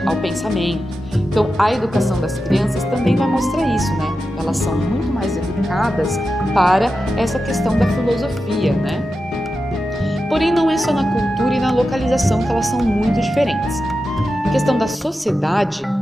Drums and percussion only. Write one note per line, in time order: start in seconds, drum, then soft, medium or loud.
0.10 cross-stick soft
0.10 snare soft
0.10 shaker medium
0.29 kick soft
0.29 snare soft
0.29 shaker medium
0.50 kick medium
0.50 cross-stick medium
0.50 snare soft
0.50 shaker medium
0.71 snare soft
0.71 shaker soft
0.91 snare soft
0.91 shaker medium
1.11 kick soft
1.11 snare soft
1.11 shaker medium
1.32 kick medium
1.32 cross-stick medium
1.32 snare soft
1.32 shaker medium
1.53 snare soft
1.53 shaker soft
1.72 snare soft
1.72 shaker medium
1.93 kick soft
1.93 cross-stick medium
1.93 snare soft
1.93 shaker medium
2.14 kick medium
2.14 snare soft
2.14 shaker medium
2.34 snare soft
2.34 shaker soft
2.55 cross-stick medium
2.55 snare soft
2.55 shaker medium
2.75 kick soft
2.75 snare soft
2.75 shaker medium
2.95 kick medium
2.95 snare soft
2.95 shaker medium
3.16 snare soft
3.16 shaker soft
3.37 cross-stick medium
3.37 snare soft
3.37 shaker medium
3.57 kick soft
3.57 snare soft
3.57 shaker medium
3.78 kick medium
3.78 cross-stick medium
3.78 snare soft
3.78 shaker medium
3.99 snare soft
3.99 shaker soft
4.20 snare soft
4.20 shaker medium
4.40 kick soft
4.40 snare soft
4.40 shaker medium
4.60 kick medium
4.60 cross-stick medium
4.60 snare soft
4.60 shaker medium
4.81 snare soft
4.81 shaker soft
5.01 snare soft
5.22 kick soft
5.22 cross-stick medium
5.22 snare soft
5.22 shaker medium
5.42 kick medium
5.42 snare soft
5.42 shaker medium
5.63 snare soft
5.63 shaker soft
5.83 cross-stick medium
5.83 snare soft
5.83 shaker medium
6.04 kick soft
6.04 snare soft
6.04 shaker medium
6.25 kick medium
6.25 snare soft
6.25 shaker medium
6.46 snare soft
6.46 shaker soft
6.66 cross-stick medium
6.66 snare soft
6.66 shaker medium
6.87 kick soft
6.87 snare soft
6.87 shaker medium
7.07 kick medium
7.07 cross-stick medium
7.07 snare soft
7.07 shaker medium
7.27 snare soft
7.27 shaker soft
7.48 snare soft
7.48 shaker medium
7.68 kick soft
7.68 snare soft
7.68 shaker medium
7.89 kick medium
7.89 cross-stick medium
7.89 snare soft
7.89 shaker medium
8.10 snare soft
8.10 shaker soft
8.30 snare soft
8.30 shaker medium
8.51 kick soft
8.51 cross-stick medium
8.51 snare soft
8.51 shaker medium
8.71 kick medium
8.71 snare soft
8.92 snare soft
9.12 cross-stick medium
9.12 snare soft
9.32 kick soft
9.32 snare soft
9.53 kick medium
9.53 snare soft
9.74 snare soft
9.94 cross-stick medium
9.94 snare soft
10.14 kick soft
10.14 snare soft
10.35 kick medium
10.35 cross-stick medium
10.35 snare soft
10.56 snare soft
10.76 snare soft
10.96 kick soft
10.96 snare soft
11.17 kick medium
11.17 cross-stick medium
11.17 snare soft
11.38 snare soft
11.58 snare soft
11.79 kick soft
11.79 cross-stick medium
11.79 snare soft
11.99 kick medium
11.99 snare soft
12.19 snare soft
12.40 cross-stick medium
12.40 snare soft
12.60 kick soft
12.60 snare soft
12.81 kick medium
12.81 snare soft
13.02 snare soft
13.22 cross-stick medium
13.22 snare soft
13.42 kick soft
13.42 snare soft
13.62 kick medium
13.62 cross-stick medium
13.62 snare soft
13.84 snare soft
14.04 snare soft
14.24 kick soft
14.24 snare soft
14.45 kick medium
14.45 cross-stick medium
14.45 snare soft
14.66 snare soft
14.86 snare soft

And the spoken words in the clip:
ao pensamento. Então, a educação das crianças também vai mostrar isso, né? Elas são muito mais educadas para essa questão da filosofia, né? Porém, não é só na cultura e na localização que elas são muito diferentes. Em questão da sociedade,